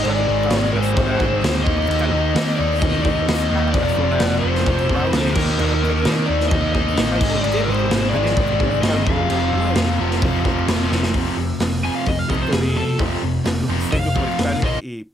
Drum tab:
CC |x---x---x---x---|x---x---x---x---|x---x---x---x-x-|x---x---x---x-x-|
HH |----------------|----------------|----------------|----------------|
SD |----o-------o---|----o-------o---|----o--o----o---|----o--o----o---|
BD |--------o-o---o-|--------o-o-----|o-------o-o---o-|--------o-o---o-|

CC |x---x---x---x---|x---x---x---x---|----------------|----------------|
HH |----------------|----------------|o---o---o---o---|o---o---o---o---|
SD |----o--o----o---|----o--o----o-oo|----o-------o---|----o-------o---|
BD |--------o-o---o-|--------o-o-----|o-------o-o-----|o-------o-o---o-|